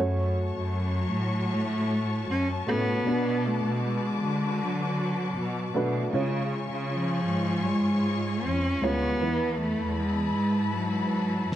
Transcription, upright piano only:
0.00 A3 C#4 F#4 C#5
2.67 A3 C#4 F#4 A4
3.05 B2 B3 D4 F#4 B4
5.74 A3 D4 F#4 B4
6.13 C#3 G#3 C#4 F4 C#5
8.82 G#3 C#4 F4 C#5
9.21 E3 B3 E4 B4

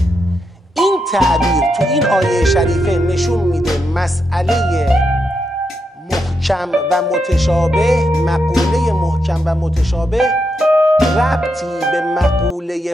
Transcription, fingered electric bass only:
Already playing: F2
1.20 A#1
2.43 F1
3.65 F1
4.87 C2
6.11 F1
7.32 D#2
8.55 D#2
9.76 A#1
10.99 D#2
12.21 A#1

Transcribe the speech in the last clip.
این تعبیر تو این آیه شریفه نشون میده مسئله محکم و متشابه مقوله محکم و متشابه ربطی به مقوله